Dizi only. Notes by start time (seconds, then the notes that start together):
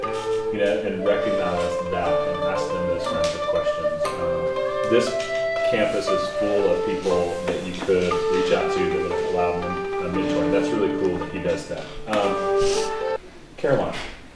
0.06 A4
0.99 E5
1.07 D5
1.55 C5
1.63 D5
1.70 C5
2.06 D5
2.56 C5
2.70 C5
2.99 E5
3.05 D5
3.97 D5
4.06 C5
5.08 E5
6.02 E5
6.09 D5
6.60 A4
7.09 C5
8.09 A4
8.61 G4
9.11 A4
9.62 G4
10.15 D4
12.24 G4
12.74 A4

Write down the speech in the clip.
You know, and recognize that and ask them those kinds of questions. Um, this campus is full of people that you could reach out to that would allow men, uh, mentoring. That's really cool that he does that. Um, Caroline,